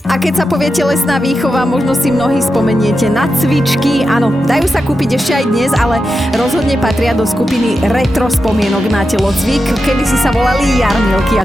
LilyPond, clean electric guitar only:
\new Staff \with { instrumentName = "Clean electric guitar" } { \time 4/4 \key ges \lydian \tempo 4 = 105 ges,8 f8 bes8 f8 bes8 des'8 bes8 des'8 | ges,8 f8 bes8 f8 bes8 des'8 bes8 des'8 | aes,8 ges8 c'8 ges8 c'8 ees'8 c'8 ees'8 | aes,8 ges8 c'8 ges8 c'8 ees'8 c'8 ees'8 |
ges,8 bes8 des'8 f8 des'8 f8 bes8 des'8 | }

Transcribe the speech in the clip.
A keď sa povie telesná výchova, možno si mnohí spomeniete na cvičky. Áno, dajú sa kúpiť ešte aj dnes, ale rozhodne patria do skupiny retro spomienok na telocvik. Kedy si sa volali jarmilky a